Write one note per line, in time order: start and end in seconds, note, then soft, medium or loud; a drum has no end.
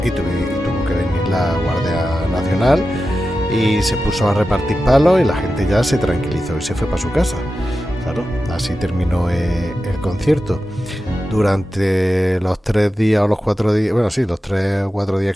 0.00 2.17 G#1 medium
0.00 2.18 G#1 medium
0.00 2.18 G#2 loud
0.00 1.05 C#4 loud
0.00 2.21 D#4 medium
0.00 0.23 G#4 loud
0.00 2.21 G#4 loud
0.00 2.21 B4 medium
0.00 1.06 C#5 loud
0.00 1.07 C#5 loud
0.00 1.11 C#5 loud
0.00 2.21 D#5 medium
0.10 0.24 G#4 medium
0.10 0.24 D#5 medium
0.23 0.38 D#4 medium
0.23 0.52 A#4 medium
0.23 0.38 B4 medium
0.23 taiko mid medium
0.38 0.52 G#4 medium
0.38 0.52 D#5 medium
0.38 taiko medium
0.52 0.66 D#4 medium
0.52 0.80 G#4 loud
0.52 0.66 B4 medium
0.66 0.80 G#4 medium
0.66 0.80 D#5 medium
0.66 taiko mid medium
0.80 0.95 D#4 medium
0.80 1.08 A#4 medium
0.80 0.95 B4 medium
0.80 taiko medium
0.95 1.09 G#4 medium
0.95 1.09 D#5 medium
1.08 2.05 B3 loud
1.08 1.22 D#4 medium
1.08 1.37 B4 loud
1.08 2.05 B4 loud
1.08 2.19 B4 loud
1.08 1.22 B4 medium
1.08 2.21 B4 loud
1.08 taiko medium
1.23 1.37 G#4 medium
1.23 1.37 D#5 medium
1.23 taiko mid medium
1.37 1.52 D#4 medium
1.37 1.65 G#4 medium
1.37 1.52 B4 medium
1.37 taiko mid medium
1.52 1.66 G#4 medium
1.52 1.66 D#5 medium
1.52 taiko medium
1.67 1.79 D#4 medium
1.67 1.79 B4 medium
1.67 1.94 D#5 loud
1.67 taiko mid loud
1.80 1.94 G#4 medium
1.80 1.94 D#5 medium
1.80 taiko mid loud
1.93 2.08 D#4 medium
1.93 2.21 B4 loud
1.93 2.08 B4 medium
1.93 taiko low-mid loud
2.07 2.21 G#4 medium
2.07 2.21 D#5 medium
2.07 taiko low loud
2.21 4.45 F#1 loud
2.21 4.45 F#1 medium
2.21 3.03 F#2 loud
2.21 4.45 F#2 loud
2.21 4.48 A#3 medium
2.21 3.06 C#4 loud
2.21 6.74 F#4 loud
2.21 2.35 F#4 medium
2.21 2.79 A#4 loud
2.21 3.07 C#5 loud
2.21 4.49 C#5 medium
2.21 3.06 C#5 loud
2.21 3.08 C#5 loud
2.21 2.35 C#5 medium
2.21 6.74 F#5 loud
2.21 taiko loud
2.36 2.50 A#4 medium
2.36 2.50 F#5 medium
2.51 2.65 F#4 medium
2.51 2.65 C#5 medium
2.51 taiko mid medium
2.65 2.79 A#4 medium
2.65 2.79 F#5 medium
2.65 taiko medium
2.79 2.93 F#4 medium
2.79 3.08 G#4 loud
2.79 2.93 C#5 medium
2.94 3.08 A#4 medium
2.94 3.08 F#5 medium
2.94 taiko mid medium
3.06 3.36 F#4 medium
3.06 3.23 F#4 medium
3.06 4.48 A#4 loud
3.06 3.23 C#5 medium
3.06 4.48 A#5 loud
3.06 4.49 A#5 loud
3.06 taiko medium
3.23 3.37 A#4 medium
3.23 3.37 F#5 medium
3.36 3.50 F#4 medium
3.36 3.64 C#5 loud
3.36 3.50 C#5 medium
3.36 taiko medium
3.50 3.65 A#4 medium
3.50 3.65 F#5 medium
3.50 taiko mid medium
3.64 3.79 F#4 medium
3.64 4.49 A#4 loud
3.64 3.79 C#5 medium
3.64 taiko mid medium
3.78 3.93 A#4 medium
3.78 3.93 F#5 medium
3.78 taiko medium
3.93 4.06 F#4 medium
3.93 4.06 C#5 medium
3.93 taiko mid medium
4.06 4.21 A#4 medium
4.06 4.21 F#5 medium
4.06 taiko mid medium
4.20 4.35 F#4 medium
4.20 4.35 C#5 medium
4.36 4.49 A#4 medium
4.36 4.49 F#5 medium
4.46 6.71 D2 medium
4.46 6.58 D2 medium
4.46 6.71 D3 medium
4.46 9.03 D4 medium
4.46 5.31 A4 loud
4.46 4.62 A4 medium
4.46 4.77 B4 loud
4.46 6.75 D5 medium
4.46 4.62 D5 medium
4.46 5.31 A5 loud
4.46 5.32 A5 loud
4.46 5.34 A5 loud
4.46 taiko loud
4.63 4.77 F#4 medium
4.63 4.77 F#5 medium
4.77 4.91 A4 medium
4.77 5.06 A4 medium
4.77 4.91 D5 medium
4.77 taiko mid medium
4.91 5.05 F#4 medium
4.91 5.05 F#5 medium
4.91 taiko medium
5.04 5.33 F#4 medium
5.04 5.18 A4 medium
5.04 5.18 D5 medium
5.17 5.32 F#4 medium
5.17 5.32 F#5 medium
5.17 taiko mid medium
5.31 5.62 E4 loud
5.31 5.62 G#4 medium
5.31 5.46 A4 medium
5.31 5.46 D5 medium
5.31 5.60 E5 medium
5.31 5.61 E5 medium
5.31 5.62 E5 loud
5.31 taiko medium
5.45 5.61 F#4 medium
5.45 5.61 F#5 medium
5.60 6.46 F#4 loud
5.60 5.74 A4 medium
5.60 5.90 A4 medium
5.60 5.74 D5 medium
5.60 6.45 F#5 medium
5.60 6.47 F#5 medium
5.60 taiko medium
5.75 5.90 F#4 medium
5.75 5.90 F#5 medium
5.75 taiko mid medium
5.89 6.04 A4 medium
5.89 6.19 C#5 medium
5.89 6.04 D5 medium
5.89 taiko mid medium
6.02 6.18 F#4 medium
6.02 6.18 F#5 medium
6.02 taiko medium
6.17 6.31 A4 medium
6.17 6.47 B4 medium
6.17 6.31 D5 medium
6.17 taiko mid medium
6.31 6.47 F#4 medium
6.31 6.46 F#5 medium
6.31 taiko mid medium
6.45 6.60 A4 medium
6.45 6.75 A4 medium
6.45 6.60 D5 medium
6.59 6.74 F#4 medium
6.59 6.74 F#5 medium
6.73 8.99 B1 medium
6.73 8.99 B2 medium
6.73 7.56 B3 loud
6.73 6.88 D4 medium
6.73 9.00 F#4 medium
6.73 7.03 G#4 medium
6.73 7.60 B4 loud
6.73 7.56 B4 loud
6.73 7.57 B4 loud
6.73 11.07 B4 medium
6.73 6.87 D5 medium
6.73 9.00 F#5 medium
6.73 taiko loud
6.89 7.03 F#4 medium
6.89 7.03 B4 medium
7.02 7.17 D4 medium
7.02 7.33 F#4 medium
7.02 7.17 D5 medium
7.02 taiko mid medium
7.16 7.31 F#4 medium
7.16 7.31 B4 medium
7.16 taiko medium
7.32 7.45 D4 medium
7.32 7.89 G#4 medium
7.32 7.45 D5 medium
7.45 7.60 F#4 medium
7.45 7.60 B4 medium
7.45 taiko mid medium
7.58 7.74 D4 medium
7.58 7.88 E4 loud
7.58 7.74 D5 medium
7.58 7.87 E5 medium
7.58 7.89 E5 medium
7.58 taiko medium
7.74 7.88 F#4 medium
7.74 7.88 B4 medium
7.86 8.73 D4 medium
7.86 8.02 D4 medium
7.86 8.17 F#4 medium
7.86 8.71 D5 medium
7.86 8.01 D5 medium
7.86 8.74 D5 medium
7.86 taiko medium
8.02 8.17 F#4 medium
8.02 8.17 B4 medium
8.02 taiko mid medium
8.15 8.31 D4 medium
8.15 8.45 E4 medium
8.15 8.30 D5 medium
8.15 taiko mid medium
8.30 8.45 F#4 medium
8.30 8.45 B4 medium
8.30 taiko medium
8.46 8.59 D4 medium
8.46 9.03 F#4 medium
8.46 8.59 D5 medium
8.46 taiko mid medium
8.60 8.75 F#4 medium
8.60 8.75 B4 medium
8.60 taiko mid medium
8.71 9.01 C#4 medium
8.71 8.89 D4 medium
8.71 9.03 C#5 medium
8.71 8.89 D5 medium
8.89 9.04 F#4 medium
8.89 9.00 B4 soft
9.00 11.02 G#1 medium
9.00 10.76 B3 medium
9.00 11.06 D#4 medium
9.00 11.07 G#4 medium
9.00 9.15 B4 medium
9.00 10.77 B4 medium
9.00 10.73 B4 medium
9.00 10.74 B4 medium
9.00 11.03 B4 medium
9.00 9.16 D#5 medium
9.00 taiko loud
9.04 11.03 G#2 medium
9.04 11.07 D#5 medium
9.16 9.32 G#4 medium
9.16 9.30 B4 medium
9.31 9.45 B4 medium
9.31 9.46 D#5 medium
9.31 taiko mid medium
9.46 9.61 G#4 soft
9.46 9.57 B4 medium
9.46 taiko medium
9.58 9.72 B4 medium
9.58 9.73 D#5 medium
9.73 9.89 G#4 soft
9.73 9.86 B4 soft
9.73 taiko mid medium
9.87 10.01 B4 soft
9.87 10.03 D#5 medium
9.87 taiko medium
10.02 10.18 G#4 soft
10.02 10.14 B4 soft
10.15 10.31 B4 medium
10.15 10.31 D#5 medium
10.15 taiko medium
10.32 10.48 G#4 soft
10.32 10.45 B4 medium
10.32 taiko mid medium
10.46 10.60 B4 medium
10.46 10.62 D#5 medium
10.46 taiko mid medium
10.61 10.77 G#4 medium
10.61 10.75 B4 soft
10.77 10.90 B4 medium
10.77 10.91 D#5 medium
10.77 taiko mid medium
10.91 11.06 G#4 medium
10.91 11.06 B4 soft
10.91 taiko mid medium
11.02 11.38 F#2 medium
11.02 11.28 F#4 medium
11.02 11.38 F#5 medium
11.06 11.38 F#1 medium
11.06 11.31 F#1 medium
11.06 11.33 F#2 medium
11.06 11.38 C#4 medium
11.06 11.39 C#4 medium
11.06 11.31 C#4 medium
11.06 11.39 F#4 medium
11.06 11.38 A#4 medium
11.06 11.39 C#5 medium
11.06 11.39 F#5 medium
11.06 taiko medium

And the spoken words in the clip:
Y, tuvi- y tuvo que venir la Guardia Nacional y se puso a repartir palos y la gente ya se tranquilizó y se fue para su casa. Claro, así terminó eh, el concierto. Durante los tres días o los cuatro días, bueno, sí, los tres o cuatro días